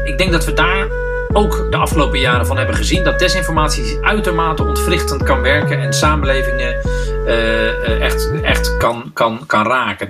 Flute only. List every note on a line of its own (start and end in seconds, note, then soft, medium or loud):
0.00 0.24 C#5 loud
0.27 0.46 B4 medium
0.48 0.87 A4 medium
0.89 1.28 B4 medium
1.30 1.88 A4 medium
1.92 2.50 B4 medium
2.54 2.72 C#5 medium
2.94 3.52 C#5 loud
3.56 3.75 B4 medium
3.77 4.15 A4 medium
4.18 4.56 A4 medium
4.59 5.17 G#4 medium
5.20 5.78 B4 medium
5.82 6.01 C#5 medium
6.23 6.81 C#5 loud
6.85 7.03 B4 medium
7.06 7.44 A4 medium
7.47 7.85 B4 medium
7.88 8.46 A4 medium
8.49 8.84 B4 medium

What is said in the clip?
Ik denk dat we daar ook de afgelopen jaren van hebben gezien dat desinformatie uitermate ontwrichtend kan werken en samenlevingen echt, echt kan, kan, kan raken.